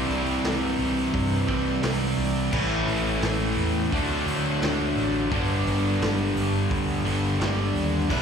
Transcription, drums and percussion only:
0.10 open hi-hat
0.44 snare, open hi-hat
0.79 open hi-hat
1.14 kick, open hi-hat
1.48 kick, open hi-hat
1.83 snare, open hi-hat
2.18 open hi-hat
2.53 kick, crash
2.88 open hi-hat
3.22 snare, open hi-hat
3.58 open hi-hat
3.92 kick, open hi-hat
4.28 open hi-hat
4.62 snare, open hi-hat
4.97 open hi-hat
5.31 kick, open hi-hat
5.67 open hi-hat
6.02 snare, open hi-hat
6.37 open hi-hat
6.71 kick, open hi-hat
7.06 open hi-hat
7.41 snare, open hi-hat
7.76 open hi-hat
8.10 kick, crash

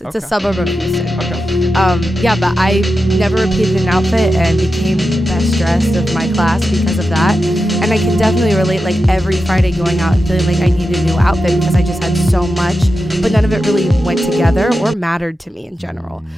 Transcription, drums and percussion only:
0.39 closed hi-hat
0.52 closed hi-hat
0.66 closed hi-hat
0.80 closed hi-hat
0.93 closed hi-hat
1.07 closed hi-hat
1.20 closed hi-hat
1.33 closed hi-hat
1.48 closed hi-hat
1.61 closed hi-hat
1.74 closed hi-hat
1.88 closed hi-hat
2.02 closed hi-hat
2.15 closed hi-hat
2.29 closed hi-hat
2.42 closed hi-hat
2.56 closed hi-hat
2.69 closed hi-hat
2.83 closed hi-hat
2.96 closed hi-hat
3.10 closed hi-hat
3.23 closed hi-hat
3.37 closed hi-hat
3.51 closed hi-hat
3.63 closed hi-hat
3.77 closed hi-hat
3.91 closed hi-hat
4.04 closed hi-hat
4.17 closed hi-hat
4.31 closed hi-hat
4.44 closed hi-hat
4.58 closed hi-hat
4.72 closed hi-hat
4.85 closed hi-hat
4.99 closed hi-hat
5.11 closed hi-hat
5.26 closed hi-hat
5.39 closed hi-hat
5.52 closed hi-hat
5.66 closed hi-hat
5.80 closed hi-hat
5.93 closed hi-hat
6.07 closed hi-hat
6.20 closed hi-hat
6.34 closed hi-hat
6.48 closed hi-hat
6.62 closed hi-hat
6.74 closed hi-hat
6.87 closed hi-hat
7.01 closed hi-hat
7.16 closed hi-hat
7.29 closed hi-hat
7.42 closed hi-hat
7.56 closed hi-hat
7.69 closed hi-hat
7.83 closed hi-hat
7.96 closed hi-hat
8.10 closed hi-hat
8.23 closed hi-hat
8.37 closed hi-hat
8.50 closed hi-hat
8.64 closed hi-hat
8.77 closed hi-hat
8.90 closed hi-hat
9.04 kick, closed hi-hat
9.18 closed hi-hat
9.31 closed hi-hat
9.46 closed hi-hat
9.58 kick, closed hi-hat
9.72 closed hi-hat
9.85 closed hi-hat
9.98 closed hi-hat
10.12 kick, closed hi-hat
10.25 closed hi-hat
10.39 closed hi-hat
10.53 closed hi-hat
10.66 kick, closed hi-hat
10.80 closed hi-hat
10.94 closed hi-hat
11.07 closed hi-hat
11.20 kick, closed hi-hat
11.34 closed hi-hat
11.48 closed hi-hat
11.61 closed hi-hat
11.74 kick, closed hi-hat
11.88 closed hi-hat
12.01 closed hi-hat
12.15 closed hi-hat
12.28 kick, closed hi-hat
12.42 closed hi-hat
12.56 closed hi-hat
12.69 closed hi-hat
12.82 kick, closed hi-hat
12.96 closed hi-hat
13.10 closed hi-hat
13.23 closed hi-hat
13.36 kick, closed hi-hat
13.51 closed hi-hat
13.63 closed hi-hat
13.77 closed hi-hat
13.91 kick, closed hi-hat
14.04 closed hi-hat
14.17 closed hi-hat
14.31 closed hi-hat
14.45 kick, closed hi-hat
14.58 closed hi-hat
14.71 closed hi-hat
14.85 closed hi-hat

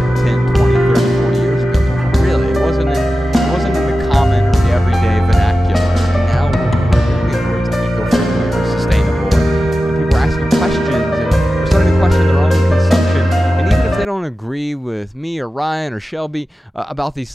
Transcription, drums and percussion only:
0.16 closed hi-hat
0.55 kick, closed hi-hat
0.95 snare, closed hi-hat
1.35 closed hi-hat
1.74 kick, closed hi-hat
2.14 kick, closed hi-hat
2.54 closed hi-hat
2.94 closed hi-hat
3.33 snare, closed hi-hat
3.74 closed hi-hat
4.14 kick, closed hi-hat
4.54 kick, closed hi-hat
4.94 closed hi-hat
5.33 kick, closed hi-hat
5.75 snare
5.95 snare
6.33 mid tom
6.53 mid tom
6.73 floor tom
6.93 kick, splash
7.32 closed hi-hat
7.72 closed hi-hat
8.11 snare, closed hi-hat
8.52 closed hi-hat
8.92 kick, closed hi-hat
9.31 kick, closed hi-hat
9.72 closed hi-hat
10.11 kick, snare, closed hi-hat
10.51 snare, closed hi-hat
10.91 closed hi-hat
11.31 kick, closed hi-hat
11.71 kick, closed hi-hat
12.11 closed hi-hat
12.51 snare, closed hi-hat
12.91 snare, closed hi-hat
13.31 closed hi-hat
13.71 kick, closed hi-hat

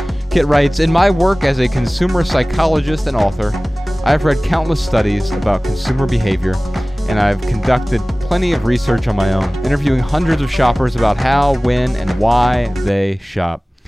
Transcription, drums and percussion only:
0.09 kick, closed hi-hat, ride
0.21 closed hi-hat
0.31 open hi-hat, ride
0.43 closed hi-hat
0.53 kick, clap, closed hi-hat, ride
0.65 closed hi-hat
0.76 open hi-hat, ride
0.87 closed hi-hat
0.98 kick, closed hi-hat, ride
1.10 closed hi-hat
1.20 open hi-hat, ride
1.32 closed hi-hat
1.42 kick, clap, closed hi-hat, ride
1.54 closed hi-hat
1.65 open hi-hat, ride
1.76 clap, closed hi-hat
1.87 kick, closed hi-hat, ride
1.98 closed hi-hat
2.09 open hi-hat, ride
2.21 closed hi-hat
2.31 kick, clap, closed hi-hat, ride
2.43 closed hi-hat
2.53 kick, open hi-hat, ride
2.65 closed hi-hat
2.76 kick, closed hi-hat, ride
2.87 closed hi-hat
2.98 open hi-hat, ride
3.10 closed hi-hat
3.20 kick, clap, closed hi-hat, ride
3.32 closed hi-hat
3.42 open hi-hat, ride
3.54 clap, closed hi-hat
3.64 kick, closed hi-hat, ride
3.76 closed hi-hat
3.87 open hi-hat, ride
3.98 closed hi-hat
4.09 kick, clap, closed hi-hat, ride
4.21 closed hi-hat
4.31 open hi-hat, ride
4.43 closed hi-hat
4.53 kick, closed hi-hat, ride
4.65 closed hi-hat
4.76 open hi-hat, ride
4.87 closed hi-hat
4.98 kick, clap, closed hi-hat, ride
5.10 closed hi-hat
5.20 open hi-hat, ride
5.32 clap, closed hi-hat
5.42 kick, closed hi-hat, ride
5.54 closed hi-hat
5.64 open hi-hat, ride
5.76 closed hi-hat
5.87 kick, clap, closed hi-hat, ride
5.98 closed hi-hat
6.09 kick, open hi-hat, ride
6.21 closed hi-hat
6.31 kick, closed hi-hat, ride
6.43 closed hi-hat
6.53 open hi-hat, ride
6.65 closed hi-hat
6.76 kick, clap, closed hi-hat, ride
6.87 closed hi-hat
6.98 open hi-hat, ride
7.10 clap, closed hi-hat
7.20 kick, closed hi-hat, ride
7.32 closed hi-hat
7.42 open hi-hat, ride
7.54 closed hi-hat
7.65 kick, clap, closed hi-hat, ride
7.76 closed hi-hat
7.87 open hi-hat, ride
7.99 closed hi-hat
8.09 kick, closed hi-hat, ride
8.21 closed hi-hat
8.31 open hi-hat, ride
8.43 closed hi-hat
8.53 kick, clap, closed hi-hat, ride
8.65 closed hi-hat
8.76 open hi-hat, ride
8.87 clap, closed hi-hat
8.98 kick, closed hi-hat, ride
9.10 closed hi-hat
9.20 open hi-hat, ride
9.32 closed hi-hat
9.42 kick, clap, closed hi-hat, ride
9.54 closed hi-hat
9.64 kick, open hi-hat, ride
9.76 closed hi-hat
9.87 kick, closed hi-hat, ride
9.98 closed hi-hat
10.09 open hi-hat, ride
10.21 closed hi-hat
10.31 kick, clap, closed hi-hat, ride
10.43 closed hi-hat
10.53 open hi-hat, ride
10.65 clap, closed hi-hat
10.76 kick, closed hi-hat, ride
10.87 closed hi-hat
10.98 open hi-hat, ride
11.09 closed hi-hat
11.20 kick, clap, closed hi-hat, ride
11.32 closed hi-hat
11.42 open hi-hat, ride
11.54 closed hi-hat
11.64 kick, closed hi-hat, ride
11.76 closed hi-hat
11.87 open hi-hat, ride
11.98 closed hi-hat
12.09 kick, clap, closed hi-hat, ride
12.21 closed hi-hat
12.31 open hi-hat, ride
12.43 clap, closed hi-hat
12.53 kick, closed hi-hat, ride
12.65 closed hi-hat
12.76 open hi-hat, ride

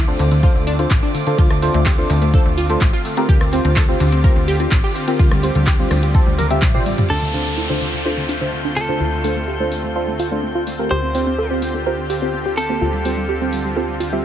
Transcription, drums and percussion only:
0.19 open hi-hat, shaker
0.31 closed hi-hat, shaker
0.43 kick, closed hi-hat, shaker
0.55 shaker
0.67 open hi-hat, shaker
0.79 closed hi-hat, shaker
0.90 kick, clap, closed hi-hat, shaker
1.03 shaker
1.14 open hi-hat, shaker
1.27 closed hi-hat, shaker
1.38 kick, closed hi-hat, shaker
1.51 cross-stick
1.62 open hi-hat, shaker
1.74 closed hi-hat, shaker
1.86 kick, clap, closed hi-hat, shaker
2.10 open hi-hat, shaker
2.22 closed hi-hat, shaker
2.34 kick, closed hi-hat, shaker
2.46 shaker
2.57 open hi-hat, shaker
2.70 closed hi-hat, shaker
2.81 kick, clap, closed hi-hat, shaker
2.94 shaker
3.05 open hi-hat, shaker
3.17 closed hi-hat, shaker
3.29 kick, closed hi-hat, shaker
3.41 cross-stick
3.53 open hi-hat, shaker
3.65 closed hi-hat, shaker
3.76 kick, clap, closed hi-hat, shaker
4.00 open hi-hat, shaker
4.12 closed hi-hat, shaker
4.24 kick, closed hi-hat, shaker
4.36 shaker
4.47 open hi-hat, shaker
4.60 closed hi-hat, shaker
4.71 kick, clap, closed hi-hat, shaker
4.84 shaker
4.96 open hi-hat, shaker
5.07 closed hi-hat, shaker
5.19 kick, closed hi-hat, shaker
5.31 cross-stick
5.43 open hi-hat, shaker
5.55 closed hi-hat, shaker
5.67 kick, clap, closed hi-hat, shaker
5.79 shaker
5.90 cross-stick, open hi-hat, shaker
6.03 closed hi-hat, shaker
6.15 kick, closed hi-hat, shaker
6.27 shaker
6.38 open hi-hat, high tom, shaker
6.51 closed hi-hat, shaker
6.62 kick, clap, closed hi-hat, mid tom, shaker
6.74 mid tom, shaker
6.86 open hi-hat, shaker
6.98 closed hi-hat, mid tom, shaker
7.34 open hi-hat
7.81 open hi-hat
8.29 open hi-hat
8.77 open hi-hat
9.24 open hi-hat
9.72 open hi-hat
10.19 open hi-hat
10.67 open hi-hat
11.15 open hi-hat
11.62 open hi-hat
12.10 open hi-hat
12.57 open hi-hat
13.05 open hi-hat
13.53 open hi-hat
14.00 open hi-hat

